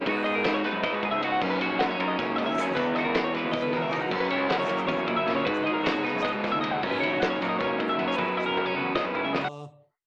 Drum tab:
CC |-------|x------|-------|x------|
RD |xxxxxxx|-xxxxxx|xxxxxxx|-xxxxxx|
SD |--ooo--|--o-o-o|-ooo-o-|--o---o|
T1 |-------|-------|-------|-------|
T2 |-------|-------|-------|-------|
FT |-------|-------|-------|-------|
BD |o---oo-|o---oo-|o---oo-|o---oo-|

CC |-------|x------|-------|
RD |xxxxxxx|-xxxxxx|-------|
SD |--oo-o-|--ooo--|----o-o|
T1 |-------|-------|o------|
T2 |-------|-------|--o----|
FT |-------|-------|-----o-|
BD |o---oo-|o---oo-|o---o--|